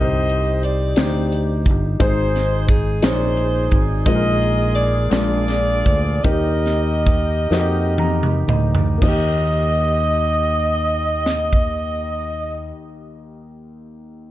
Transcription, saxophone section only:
Already playing: G4 C5 D#5
0.65 G4 D5
2.01 D#4 G#4 C5
2.69 G#4
3.03 D#4 G#4 C5
4.06 G#4 D#5
4.75 D5
5.11 F4 G#4 D5
6.23 G4 A#4 D#5
9.03 D#5

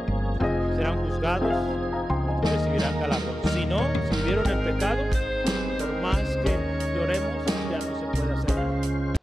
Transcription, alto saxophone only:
3.46 A#4
3.79 C#5
4.12 A#4
4.81 G#4
5.14 C5
5.81 A#4
6.16 C5
6.46 C#5

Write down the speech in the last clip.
serán juzgados y recibirán galardón. Si no, si vivieron en pecado, por más que lloremos, ya no se puede hacer nada.